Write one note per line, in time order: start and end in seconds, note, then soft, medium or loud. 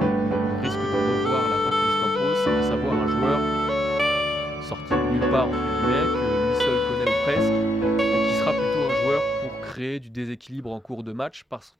0.01 2.42 G1 medium
0.01 2.42 G2 medium
0.01 0.21 A3 medium
0.01 0.21 D4 medium
0.01 0.21 G4 medium
0.01 0.21 B4 medium
0.31 0.71 A3 medium
0.31 0.71 D4 medium
0.31 0.71 G4 medium
0.31 0.72 B4 medium
0.64 1.27 G4 medium
0.92 1.72 A3 medium
0.92 1.72 D4 medium
0.92 1.72 G4 medium
0.92 1.73 B4 medium
1.25 1.70 A4 medium
1.71 2.17 A4 medium
2.16 2.77 B4 loud
2.46 4.87 D2 medium
2.46 4.87 D3 medium
2.46 2.76 A3 medium
2.46 2.76 D4 medium
2.46 2.76 F#4 medium
2.46 2.76 D5 medium
2.91 3.11 A3 medium
2.91 3.12 D4 medium
2.91 3.12 F#4 medium
2.91 3.12 A4 medium
3.08 3.70 A4 medium
3.22 4.01 A3 medium
3.22 4.02 D4 medium
3.22 4.02 F#4 medium
3.22 4.02 E5 medium
3.69 3.99 C#5 loud
3.99 4.57 D5 loud
4.90 7.32 D2 medium
4.90 7.32 D3 medium
4.90 5.11 B3 medium
4.90 5.11 D4 medium
4.90 5.11 F#4 medium
4.90 5.11 C#5 loud
5.21 5.61 B3 medium
5.21 5.61 D4 medium
5.21 5.61 F#4 medium
5.21 5.62 C#5 medium
5.53 6.16 A4 medium
5.82 6.62 B3 medium
5.82 6.62 D4 medium
5.82 6.62 F#4 medium
5.82 6.62 A4 medium
6.14 6.59 B4 loud
6.60 7.02 B4 loud
7.06 7.63 C#5 loud
7.35 9.71 A1 medium
7.35 9.71 A2 medium
7.35 7.65 A3 medium
7.35 7.66 C#4 medium
7.35 7.66 E4 medium
7.35 7.66 C#5 medium
7.81 8.01 A3 medium
7.81 8.02 C#4 medium
7.81 8.02 E4 medium
7.81 8.02 B4 medium
7.99 8.60 C#5 loud
8.12 8.91 A3 medium
8.12 8.92 C#4 medium
8.12 8.92 E4 medium
8.12 8.92 C#5 medium
8.59 8.88 B4 loud
8.89 9.46 C#5 medium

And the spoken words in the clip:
on, on risque de revoir la patte Luis Campos, à savoir un joueur sorti de nulle part entre guillemets, que lui seul connaît ou presque, et qui sera plutôt un joueur pour créer du déséquilibre en cours de match, parce